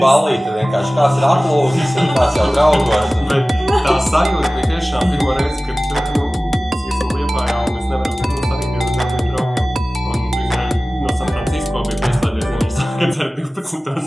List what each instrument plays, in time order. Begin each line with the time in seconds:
Already playing: harp G3 G4 B4 D5, synth bell F#5
0.45 synth bell F#5
0.60 harp C3 G3
0.64 harp E4, synth bell C6
0.69 harp C5
0.83 synth bell B5
1.21 synth bell A5
1.41 synth bell G5
1.98 synth bell G5
2.16 808-style bass B1, synth bell B5, kick, closed hi-hat, crash
2.35 808-style bass B1, synth bell A5, kick, closed hi-hat
2.54 closed hi-hat
2.73 synth bell G5, closed hi-hat
2.80 closed hi-hat
2.86 closed hi-hat
2.92 808-style bass D2, synth bell F#5, clap, closed hi-hat
3.02 closed hi-hat
3.11 808-style bass B1, kick, closed hi-hat
3.30 808-style bass B2, closed hi-hat
3.49 808-style bass B1, synth bell F#5, kick, closed hi-hat
3.68 808-style bass B1, synth bell B5, kick, closed hi-hat
3.87 synth bell A5, closed hi-hat
3.97 808-style bass C2
4.06 808-style bass B1, closed hi-hat
4.25 synth bell G5, closed hi-hat
4.44 synth bell F#5, clap, closed hi-hat
4.63 808-style bass B1, kick, closed hi-hat
5.01 808-style bass B1, synth bell F#5, kick, closed hi-hat
5.20 808-style bass G1, synth bell G5, kick, closed hi-hat
5.39 808-style bass G1, synth bell A5, kick, closed hi-hat
5.58 closed hi-hat
5.77 synth bell G5, closed hi-hat
5.84 closed hi-hat
5.90 closed hi-hat
5.96 synth bell F#5, clap, closed hi-hat
6.06 closed hi-hat
6.15 808-style bass D2, kick, closed hi-hat
6.34 808-style bass G1, closed hi-hat
6.53 808-style bass D2, synth bell F#5, kick, closed hi-hat
6.72 808-style bass C2, synth bell C6, kick, closed hi-hat
6.91 synth bell B5, closed hi-hat
7.01 cross-stick, closed hi-hat
7.10 808-style bass C2, cross-stick, closed hi-hat
7.29 synth bell A5, closed hi-hat, open hi-hat
7.39 closed hi-hat
7.48 synth bell G5, clap, closed hi-hat
7.67 808-style bass C2, kick, closed hi-hat
8.05 808-style bass C2, synth bell G5, kick, closed hi-hat, open hi-hat
8.11 closed hi-hat
8.18 harp B2, closed hi-hat
8.23 808-style bass B1, harp B3 F#4, synth bell B5, kick, closed hi-hat
8.29 harp D5, closed hi-hat
8.37 closed hi-hat
8.43 808-style bass B1, synth bell A5, kick, closed hi-hat
8.62 closed hi-hat
8.80 synth bell G5, closed hi-hat
8.87 closed hi-hat
8.94 closed hi-hat
9.00 808-style bass D2, synth bell F#5, clap, closed hi-hat
9.10 closed hi-hat
9.19 808-style bass B1, kick, closed hi-hat
9.38 808-style bass B2, closed hi-hat
9.57 808-style bass B1, synth bell F#5, kick, closed hi-hat
9.76 808-style bass B1, synth bell B5, kick, closed hi-hat
9.95 synth bell A5, closed hi-hat
10.04 808-style bass C2
10.14 808-style bass B1, closed hi-hat
10.33 synth bell G5, closed hi-hat
10.52 synth bell F#5, clap, closed hi-hat
10.71 808-style bass B1, kick, closed hi-hat
11.09 808-style bass B1, synth bell F#5, kick, closed hi-hat
11.23 harp G3 G4
11.28 808-style bass G1, harp B4, kick, closed hi-hat
11.32 harp D5
11.47 808-style bass G1, kick, closed hi-hat
11.66 closed hi-hat
11.85 closed hi-hat
11.91 closed hi-hat
11.97 closed hi-hat
12.04 clap, closed hi-hat
12.13 closed hi-hat
12.23 808-style bass D2, kick, closed hi-hat
12.40 808-style bass G1, harp G3 G4 B4, closed hi-hat
12.44 harp D5
12.61 808-style bass D2, kick, closed hi-hat
12.75 harp C3 G3
12.81 harp E4 C5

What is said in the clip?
balīti vienkārši. Kāds ir aplūzis un kāds jau draugos. Un... Bet tā sajūta bija tiešām pirmo reizi, kad nu, es esmu Lietpājā un mēs nevaram nu, satikties ar daudziem draugiem. Un viņš arī no San Francisco bija pieslēdzies, un viņš saka, ka ar 12.